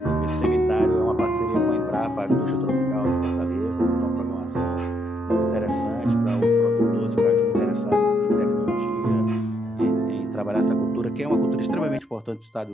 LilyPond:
<<
  \new Staff \with { instrumentName = "Nylon-string guitar" } { \time 4/4 \key f \phrygian \tempo 4 = 80 ees'8 ges'4 f'8 ees'8 des'4 c'8~ | c'4. r2 des'8~ | des'8 bes'4 bes'8 ges'8 aes'4 f'8~ | f'8 r2. ees'8 | }
  \new Staff \with { instrumentName = "Felt piano" } { \time 4/4 \key f \phrygian ees,4 <ges des' ees'>4 <ges des' ees'>4 <des ges ees'>4 | f,4 <f bes c'>4 f,4 <f a c''>4 | bes,4 <aes bes des'>4 <aes bes des'>4 <aes bes des'>4 | a,4 <f a c'>4 <f a c'>4 <f a c'>4 | }
>>